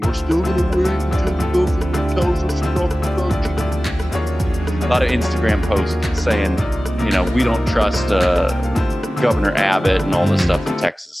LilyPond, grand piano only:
\new Staff \with { instrumentName = "Grand piano" } { \time 4/4 \key ees \lydian \tempo 4 = 110 << { r1 | r1 | r1 | r2. r16 <c'' a''>16 <bes' g''>16 <a' f''>16~ |
<a' f''>16 r2. r8. | } \\ { <d a e' f' g' c''>8 r16 <d a e' f' g' c''>8 r16 <d a e' f' g' a'>8 <d a e' f' g' d''>8 <d a e' f' g' a'>8. r16 <d a e' f' g' d''>8 | <d a e' f' g' c''>8 r16 <d a e' f' g' c''>8 r16 <d a e' f' g' d''>8 <d a e' f' g' d''>8 <d a e' f' g' d''>8. r16 <ees bes f' ges' aes' des''>8~ | <ees bes f' ges' aes' des''>8 r16 <ees bes f' ges' aes' des''>8 r16 <ees bes f' ges' aes' des''>8 <ees bes f' ges' aes' bes'>8 <ees bes f' ges' aes' bes'>8. r16 <ees bes f' ges' aes' c''>8 | <c bes ees' f' d''>8 r16 <c bes ees' f' bes'>8 r16 <c bes ees' f' bes'>8 <c bes ees' f' f''>8 <c bes ees' f' c''>8. r8. |
<d a e' f' g' c''>8 r16 <d a e' f' g' c''>8 r16 <d a e' f' g' d''>8 <d a e' f' g' d''>8 <d a e' f' g' c''>8. r16 <d a e' f' g' a'>8 | } >> }